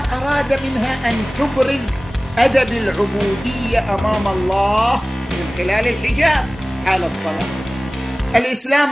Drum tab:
RD |x-x-x-x-x-x-x-x-|x-x-x-x-x-x-----|x-x-x-x-x-x-x-x-|x-x-x-x-x-x-x-x-|
SD |--------o-------|--------o------o|--------o-------|--------o-------|
T2 |----------------|--------------o-|----------------|----------------|
BD |o-------------o-|o-----------o---|--------------o-|o-------------o-|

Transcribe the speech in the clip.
أراد منها أن تبرز أدب العبودية أمام الله من خلال الحجاب حال الصلاة الإسلام